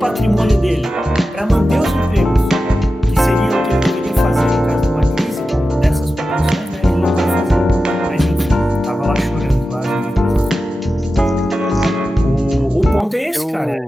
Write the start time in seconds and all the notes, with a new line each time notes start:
Already playing: G3 A3 A#3 D4 F4 G4 A4 D5
0.04 G4 E5, shaker
0.15 A#1 A4 F5, closed hi-hat
0.37 F4 D5, snare, closed hi-hat, shaker
0.49 C2, kick, closed hi-hat, shaker
0.70 shaker
0.83 A3 D4 F#4 B4, closed hi-hat, shaker
0.97 A#3 D#4 G4 C5
1.03 D2, closed hi-hat, shaker
1.16 finger snap, closed hi-hat, shaker
1.18 finger snap, snare
1.37 muted fretless electric bass stroke, shaker
1.50 D#2 G3 A#3 C4 D#4 A#4, kick, closed hi-hat, shaker
1.70 G3 A#3 C4 D#4 A#4, snare, closed hi-hat, shaker
1.81 A3 D#4, closed hi-hat, shaker
1.85 F1 G4 C5
2.02 shaker
2.16 A1 G3 C4 D#4 F4 G#4, kick, closed hi-hat, shaker
2.25 A4
2.35 kick, closed hi-hat, shaker
2.51 A3 D#4 G4 C5, finger snap, muted fretless electric bass stroke, snare, closed hi-hat, shaker
2.70 G1, kick, shaker
2.82 kick, closed hi-hat
3.03 A1, kick, snare, closed hi-hat, shaker
3.15 A#1 C4 D4 F4 A4 C5, kick, closed hi-hat, shaker
3.36 shaker
3.50 A3 D4 F4 C5, closed hi-hat, shaker
3.70 C2, closed hi-hat, shaker
3.82 finger snap, closed hi-hat, shaker
3.85 finger snap, snare
4.04 muted fretless electric bass stroke, snare, shaker
4.16 A#1 A3 C4 D4 F4 C5, kick, closed hi-hat, shaker
4.36 C4 D4 F4 A4 A#4, closed hi-hat, shaker
4.40 snare
4.48 closed hi-hat, shaker
4.69 shaker
4.83 A1, kick, closed hi-hat, shaker
5.03 kick, closed hi-hat, shaker
5.18 finger snap, snare, closed hi-hat, shaker
5.37 G4 E5, shaker
5.49 C2 F4 D5, closed hi-hat
5.70 D4 A#4, closed hi-hat, shaker
5.83 D2, kick, closed hi-hat, shaker
6.03 shaker
6.17 F3 B3 E4 A4, closed hi-hat, shaker
6.31 F#3 C4 F4 A#4
6.37 D#2, shaker
6.49 finger snap, closed hi-hat, shaker
6.52 finger snap, snare
6.71 muted fretless electric bass stroke, snare, shaker
6.83 F2 F#3 C4 D4 F4 A#4, kick, closed hi-hat, shaker
7.02 C4 D4 F4 F#4 G#4, shaker
7.07 snare
7.16 F#3 C4 F4 A#4, closed hi-hat, shaker
7.37 shaker
7.49 F#2 F3 C4 D4 F4 A#4, kick, closed hi-hat, shaker
7.56 F#3
7.70 kick, shaker
7.85 F#3 C4 F4 A#4, finger snap, shaker
8.04 muted fretless electric bass stroke, shaker
8.18 D2, snare, shaker
8.38 snare, shaker
8.50 G1 G3 A#3 D4 F4 A#4, kick, closed hi-hat, shaker
8.70 shaker
8.84 closed hi-hat, shaker
9.03 A1 G3 A#3 D4 F4 A#4, closed hi-hat, shaker
9.16 finger snap, closed hi-hat, shaker
9.18 finger snap, snare
9.37 snare, shaker
9.50 kick, closed hi-hat, shaker
9.70 closed hi-hat, shaker
9.82 A#3 D4 F4, closed hi-hat, shaker
9.86 A#4
10.02 shaker
10.16 G1 G3 A#3 D4 F4 A4, kick, closed hi-hat
10.25 A#4
10.36 kick, shaker
10.51 finger snap, snare, closed hi-hat, shaker
10.71 shaker
10.82 E1, closed hi-hat
11.03 closed hi-hat, shaker
11.16 F#1 F#3 A3 C#4 E4 G#4, kick, closed hi-hat, shaker
11.37 shaker
11.50 A3 E4 G#4 C#5, closed hi-hat, shaker
11.69 G#1 F#3 A3 C#4 E4 G#4, closed hi-hat, shaker
11.83 finger snap, closed hi-hat, shaker
11.85 A3 E4 G#4 C#5, finger snap, snare
12.04 muted fretless electric bass stroke, shaker
12.17 A1, kick, closed hi-hat, shaker
12.37 closed hi-hat, shaker
12.49 B1, closed hi-hat, shaker
12.70 shaker
12.83 D2 G3 B3 D4 D#4 A4, kick, closed hi-hat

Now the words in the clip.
patrimônio dele para manter os empregos, que seria o que ele deveria fazer no caso de uma crise como dessas proporções, né, ele não vai fazer. Mas enfim, tava lá chorando lá as mínguas lá. O, o ponto é esse, eu, cara.